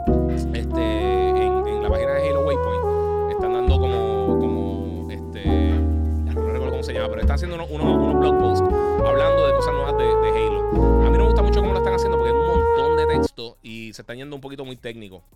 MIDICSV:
0, 0, Header, 1, 5, 480
1, 0, Start_track
1, 0, Tempo, 898204
1, 40, Time_signature, 4, 2, 24, 8
1, 2440, Tempo, 887574
1, 7144, End_track
2, 0, Start_track
2, 0, Title_t, "Flugelhorn"
2, 0, Program_c, 0, 56
2, 386, Note_on_c, 0, 64, 64
2, 538, Note_on_c, 0, 66, 72
2, 546, Note_off_c, 0, 64, 0
2, 867, Note_on_c, 0, 68, 71
2, 875, Note_off_c, 0, 66, 0
2, 1020, Note_on_c, 0, 73, 85
2, 1029, Note_off_c, 0, 68, 0
2, 1356, Note_on_c, 0, 71, 83
2, 1364, Note_off_c, 0, 73, 0
2, 1514, Note_on_c, 0, 68, 79
2, 1522, Note_off_c, 0, 71, 0
2, 1813, Note_on_c, 0, 66, 67
2, 1821, Note_off_c, 0, 68, 0
2, 1967, Note_off_c, 0, 66, 0
2, 1982, Note_on_c, 0, 67, 58
2, 2429, Note_off_c, 0, 67, 0
2, 4226, Note_on_c, 0, 64, 66
2, 4360, Note_off_c, 0, 64, 0
2, 4363, Note_on_c, 0, 66, 80
2, 4660, Note_off_c, 0, 66, 0
2, 4680, Note_on_c, 0, 68, 81
2, 4838, Note_on_c, 0, 73, 89
2, 4846, Note_off_c, 0, 68, 0
2, 5157, Note_on_c, 0, 71, 84
2, 5165, Note_off_c, 0, 73, 0
2, 5306, Note_off_c, 0, 71, 0
2, 5309, Note_on_c, 0, 69, 84
2, 5648, Note_on_c, 0, 68, 70
2, 5656, Note_off_c, 0, 69, 0
2, 5804, Note_on_c, 0, 70, 73
2, 5812, Note_off_c, 0, 68, 0
2, 6131, Note_on_c, 0, 68, 69
2, 6139, Note_off_c, 0, 70, 0
2, 6284, Note_on_c, 0, 70, 76
2, 6292, Note_off_c, 0, 68, 0
2, 7144, Note_off_c, 0, 70, 0
2, 7144, End_track
3, 0, Start_track
3, 0, Title_t, "Grand piano"
3, 0, Program_c, 1, 0
3, 0, Control_c, 1, 64, 127
3, 0, Note_on_c, 1, 77, 37
3, 38, Note_on_c, 1, 52, 39
3, 42, Note_on_c, 1, 59, 35
3, 42, Note_on_c, 1, 66, 40
3, 47, Note_on_c, 1, 75, 35
3, 48, Control_c, 1, 64, 0
3, 135, Note_off_c, 1, 77, 0
3, 141, Control_c, 1, 64, 127
3, 1963, Note_off_c, 1, 52, 0
3, 1964, Note_off_c, 1, 59, 0
3, 1965, Note_off_c, 1, 66, 0
3, 1967, Note_off_c, 1, 75, 0
3, 1970, Control_c, 1, 64, 0
3, 2069, Control_c, 1, 64, 127
3, 2282, Note_on_c, 1, 52, 38
3, 2289, Note_on_c, 1, 59, 38
3, 2291, Note_on_c, 1, 62, 39
3, 2293, Note_on_c, 1, 67, 42
3, 2915, Note_on_c, 1, 51, 42
3, 2921, Note_off_c, 1, 52, 0
3, 2922, Note_on_c, 1, 58, 36
3, 2925, Note_off_c, 1, 59, 0
3, 2926, Note_off_c, 1, 62, 0
3, 2927, Note_off_c, 1, 67, 0
3, 2930, Control_c, 1, 64, 0
3, 2935, Note_on_c, 1, 61, 38
3, 2941, Note_on_c, 1, 67, 48
3, 3033, Control_c, 1, 64, 127
3, 3413, Note_on_c, 1, 69, 39
3, 3572, Note_on_c, 1, 70, 41
3, 3708, Note_off_c, 1, 69, 0
3, 3731, Note_on_c, 1, 72, 42
3, 3816, Note_off_c, 1, 70, 0
3, 3879, Note_off_c, 1, 51, 0
3, 3883, Note_off_c, 1, 58, 0
3, 3889, Note_off_c, 1, 61, 0
3, 3891, Control_c, 1, 64, 0
3, 3892, Note_off_c, 1, 67, 0
3, 3975, Note_off_c, 1, 72, 0
3, 3988, Control_c, 1, 64, 127
3, 4197, Note_on_c, 1, 50, 50
3, 4207, Note_on_c, 1, 57, 45
3, 4213, Note_on_c, 1, 61, 44
3, 4224, Note_on_c, 1, 66, 55
3, 5768, Note_on_c, 1, 52, 45
3, 5784, Note_on_c, 1, 58, 41
3, 5793, Note_off_c, 1, 50, 0
3, 5794, Note_off_c, 1, 61, 0
3, 5798, Note_off_c, 1, 57, 0
3, 5801, Control_c, 1, 64, 0
3, 5803, Note_on_c, 1, 61, 40
3, 5806, Note_off_c, 1, 66, 0
3, 5827, Note_on_c, 1, 68, 48
3, 5904, Control_c, 1, 64, 127
3, 6742, Note_off_c, 1, 52, 0
3, 6751, Note_off_c, 1, 58, 0
3, 6760, Note_off_c, 1, 61, 0
3, 6763, Control_c, 1, 64, 0
3, 6772, Note_off_c, 1, 68, 0
3, 6844, Control_c, 1, 64, 127
3, 7070, Note_on_c, 1, 51, 39
3, 7070, Note_on_c, 1, 58, 37
3, 7078, Note_on_c, 1, 61, 37
3, 7078, Note_on_c, 1, 67, 42
3, 7144, Note_off_c, 1, 51, 0
3, 7144, Note_off_c, 1, 58, 0
3, 7144, Note_off_c, 1, 61, 0
3, 7144, Note_off_c, 1, 67, 0
3, 7144, End_track
4, 0, Start_track
4, 0, Title_t, "Upright bass"
4, 0, Program_c, 2, 32
4, 36, Note_on_c, 2, 37, 66
4, 982, Note_off_c, 2, 37, 0
4, 1004, Note_on_c, 2, 40, 58
4, 1784, Note_off_c, 2, 40, 0
4, 1962, Note_on_c, 2, 40, 69
4, 2900, Note_off_c, 2, 40, 0
4, 2922, Note_on_c, 2, 39, 61
4, 3861, Note_off_c, 2, 39, 0
4, 3877, Note_on_c, 2, 38, 70
4, 4495, Note_off_c, 2, 38, 0
4, 4512, Note_on_c, 2, 42, 54
4, 4664, Note_off_c, 2, 42, 0
4, 4674, Note_on_c, 2, 39, 60
4, 4825, Note_off_c, 2, 39, 0
4, 4829, Note_on_c, 2, 33, 67
4, 5769, Note_off_c, 2, 33, 0
4, 5786, Note_on_c, 2, 34, 67
4, 6249, Note_off_c, 2, 34, 0
4, 6269, Note_on_c, 2, 37, 62
4, 6731, Note_off_c, 2, 37, 0
4, 6756, Note_on_c, 2, 39, 60
4, 7144, Note_off_c, 2, 39, 0
4, 7144, End_track
5, 0, Start_track
5, 0, Title_t, "Muted upright bass strokes"
5, 1811, Note_on_c, 9, 29, 31
5, 1864, Note_off_c, 9, 29, 0
5, 7144, End_track
0, 0, End_of_file